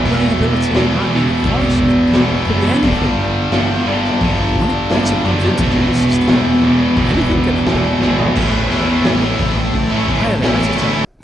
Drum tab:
CC |----------------|----------------|----------------|x---------------|
HH |o---o---o---o---|o---o---o---o---|o---o---o---o---|--o-o-o-o-o-o-o-|
SD |----o-------o---|----o--o----o--o|----o-------o-o-|--o-o-------o---|
FT |----------------|----------------|---------------o|----------------|
BD |--------o-o-----|o-------o-o-----|o-------o-o-----|o-----o-o-o-----|